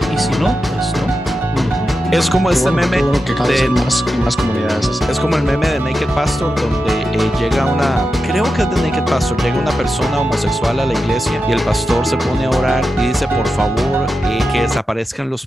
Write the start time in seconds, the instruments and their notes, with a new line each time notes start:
0.00 fingered electric bass A1, nylon-string guitar A2 F#3 C#4 E4, cavaquinho F#4 A4 C#5 F#5, kick, cross-stick, closed hi-hat
0.16 nylon-string guitar F#3 C#4 E4, cavaquinho A4 C#5 F#5
0.31 nylon-string guitar F#3 C#4 E4, muted cavaquinho stroke, cross-stick, closed hi-hat
0.45 cavaquinho A4 C#5 F#5, kick, closed hi-hat
0.63 fingered electric bass A1, nylon-string guitar E3, cavaquinho F#4 A4 C#5 F#5, kick, cross-stick, closed hi-hat
0.78 cavaquinho A4 C#5 F#5
0.94 nylon-string guitar F#3 C#4 E4, cross-stick, closed hi-hat
1.08 cavaquinho A4 C#5 F#5, kick, closed hi-hat
1.25 fingered electric bass A1, nylon-string guitar A2, cavaquinho F#4 A4 C#5 F#5, kick, cross-stick, closed hi-hat
1.41 fingered electric bass A1, cavaquinho A4 C#5 F#5
1.55 nylon-string guitar F#3 C#4 E4, muted cavaquinho stroke, cross-stick, closed hi-hat
1.70 cavaquinho A4 C#5 F#5, kick
1.88 fingered electric bass E2, nylon-string guitar E3, cavaquinho F#4 A4 C#5 F#5, kick, cross-stick, closed hi-hat
2.04 nylon-string guitar F#3 C#4 E4, closed hi-hat
2.18 cavaquinho F#4 A4 C#5 F#5, cross-stick, closed hi-hat
2.32 fingered electric bass A#1, cavaquinho A4 C#5 F#5, kick, closed hi-hat
2.50 fingered electric bass B1, nylon-string guitar B3 D4 F#4 C#5, cavaquinho D4 B4 C#5 D5, kick, cross-stick, closed hi-hat
2.65 cavaquinho B4 C#5 D5, closed hi-hat
2.81 nylon-string guitar D4 F#4 C#5, muted cavaquinho stroke, cross-stick, closed hi-hat
2.95 cavaquinho B4 C#5 D5, kick
3.12 fingered electric bass B1, nylon-string guitar F#3, cavaquinho D4 B4 C#5 D5, kick, cross-stick, closed hi-hat
3.28 nylon-string guitar D4 F#4 C#5, cavaquinho B4 C#5 D5
3.44 nylon-string guitar D4 F#4 C#5, cross-stick, closed hi-hat
3.58 cavaquinho B4 C#5 D5, kick, closed hi-hat
3.75 fingered electric bass B1, nylon-string guitar B3, cavaquinho D4 B4 C#5 D5, kick, cross-stick, closed hi-hat
3.91 fingered electric bass B1, cavaquinho B4 C#5 D5
4.06 nylon-string guitar D4 F#4 C#5, muted cavaquinho stroke, cross-stick, closed hi-hat
4.21 cavaquinho B4 C#5 D5, kick
4.37 fingered electric bass F#2, nylon-string guitar F#3 D4 F#4 C#5, cavaquinho D4 B4 C#5 D5, kick, cross-stick, closed hi-hat
4.54 nylon-string guitar D4 F#4 C#5
4.68 cavaquinho D4 B4 C#5 D5, cross-stick, closed hi-hat
4.82 fingered electric bass B2, cavaquinho B4 C#5 D5, kick
5.00 fingered electric bass D2, nylon-string guitar D3 A3 E4 F#4, cavaquinho F#4 A4 D5 E5, kick, cross-stick, closed hi-hat
5.16 cavaquinho A4 D5 E5
5.31 nylon-string guitar A3 E4 F#4, muted cavaquinho stroke, cross-stick, closed hi-hat
5.45 cavaquinho A4 D5 E5, kick, closed hi-hat
5.62 fingered electric bass D2, nylon-string guitar A3, cavaquinho F#4 A4 D5 E5, kick, cross-stick, closed hi-hat
5.79 cavaquinho A4 D5 E5
5.94 nylon-string guitar A3 E4 F#4, cross-stick, closed hi-hat
6.08 cavaquinho A4 D5 E5, kick, closed hi-hat
6.26 fingered electric bass D2, nylon-string guitar D3, cavaquinho F#4 A4 D5 E5, kick, cross-stick, closed hi-hat
6.41 fingered electric bass D2, cavaquinho A4 D5 E5
6.56 nylon-string guitar A3 E4 F#4, muted cavaquinho stroke, cross-stick, closed hi-hat
6.71 cavaquinho A4 D5 E5, kick
6.87 fingered electric bass A1, nylon-string guitar A3, cavaquinho F#4 A4 D5 E5, kick, cross-stick, closed hi-hat
7.04 nylon-string guitar A3 E4 F#4, closed hi-hat
7.18 cavaquinho F#4 A4 D5 E5, cross-stick, closed hi-hat
7.33 fingered electric bass B1, cavaquinho A4 D5 E5, kick, closed hi-hat
7.50 fingered electric bass E2, nylon-string guitar E3 G#3 B3 F#4, cavaquinho E4 G#4 B4 F#5, kick, cross-stick, closed hi-hat
7.66 cavaquinho G#4 B4 F#5, closed hi-hat
7.81 nylon-string guitar G#3 B3 F#4, muted cavaquinho stroke, cross-stick, closed hi-hat
7.96 cavaquinho G#4 B4 F#5, kick
8.13 fingered electric bass E2, nylon-string guitar B2, cavaquinho E4 G#4 B4 F#5, kick, cross-stick, closed hi-hat
8.29 cavaquinho G#4 B4 F#5
8.44 nylon-string guitar G#3 B3 F#4, cross-stick, closed hi-hat
8.59 cavaquinho G#4 B4 F#5, kick, closed hi-hat
8.75 fingered electric bass E2, nylon-string guitar E3 G#3 B3 F#4, cavaquinho E4 G#4 B4 F#5, kick, cross-stick, closed hi-hat
8.92 fingered electric bass E2, cavaquinho G#4 B4 F#5
9.06 nylon-string guitar G#3 B3 F#4, muted cavaquinho stroke, cross-stick, closed hi-hat
9.21 cavaquinho G#4 B4 F#5, kick
9.38 fingered electric bass B1, nylon-string guitar B2, cavaquinho E4 G#4 B4 F#5, kick, cross-stick, closed hi-hat
9.54 nylon-string guitar G#3 B3 F#4
9.69 fingered electric bass C#2, cavaquinho E4 G#4 B4 F#5, cross-stick, closed hi-hat
9.82 fingered electric bass B1, cavaquinho G#4 B4 F#5, kick
10.01 fingered electric bass A1, nylon-string guitar A3 C#4 E4 G#4, cavaquinho G#4 C#5 E5 A5, kick, cross-stick, closed hi-hat
10.17 cavaquinho C#5 E5 A5
10.32 nylon-string guitar C#4 E4 G#4, muted cavaquinho stroke, cross-stick, closed hi-hat
10.47 cavaquinho C#5 E5 A5, kick, closed hi-hat
10.63 fingered electric bass A1, nylon-string guitar E3, cavaquinho G#4 C#5 E5 A5, kick, cross-stick, closed hi-hat
10.79 cavaquinho C#5 E5 A5
10.94 nylon-string guitar C#4 E4 G#4, cross-stick, closed hi-hat
11.09 cavaquinho C#5 E5 A5, kick, closed hi-hat
11.26 fingered electric bass A1, nylon-string guitar A3, cavaquinho G#4 C#5 E5 A5, kick, cross-stick, closed hi-hat
11.42 fingered electric bass A1, cavaquinho C#5 E5 A5
11.57 nylon-string guitar C#4 E4 G#4, muted cavaquinho stroke, cross-stick, closed hi-hat
11.72 cavaquinho C#5 E5 A5, kick
11.89 fingered electric bass E2, nylon-string guitar E3, cavaquinho G#4 C#5 E5 A5, kick, cross-stick, closed hi-hat
12.05 nylon-string guitar C#4 E4 G#4, closed hi-hat
12.20 cavaquinho G#4 C#5 E5 A5, cross-stick, closed hi-hat
12.33 fingered electric bass A2, cavaquinho C#5 E5 A5, kick, closed hi-hat
12.51 fingered electric bass F#1, nylon-string guitar F#3 C#4 F#4 G#4, cavaquinho F#4 G#4 C#5 F#5, kick, cross-stick, closed hi-hat
12.68 nylon-string guitar C#4 F#4 G#4, cavaquinho G#4 C#5 F#5, closed hi-hat
12.82 nylon-string guitar C#4 F#4 G#4, muted cavaquinho stroke, cross-stick, closed hi-hat
12.97 cavaquinho G#4 C#5 F#5, kick
13.14 fingered electric bass F#1, nylon-string guitar C#3, cavaquinho F#4 G#4 C#5 F#5, kick, cross-stick, closed hi-hat
13.30 nylon-string guitar C#4 F#4 G#4, cavaquinho G#4 C#5 F#5
13.45 nylon-string guitar C#4 F#4 G#4, cross-stick, closed hi-hat
13.59 cavaquinho G#4 C#5 F#5, kick, closed hi-hat
13.77 fingered electric bass F#1, nylon-string guitar F#3, cavaquinho F#4 G#4 C#5 F#5, kick, cross-stick, closed hi-hat
13.93 fingered electric bass F#1, cavaquinho G#4 C#5 F#5
14.07 nylon-string guitar C#4 F#4 G#4, muted cavaquinho stroke, cross-stick, closed hi-hat
14.23 cavaquinho G#4 C#5 F#5, kick
14.40 fingered electric bass C#2, nylon-string guitar C#3 C#4 F#4 G#4, cavaquinho F#4 G#4 C#5 F#5, kick, cross-stick, closed hi-hat
14.56 nylon-string guitar C#4 F#4 G#4
14.70 cavaquinho F#4 G#4 C#5 F#5, cross-stick, closed hi-hat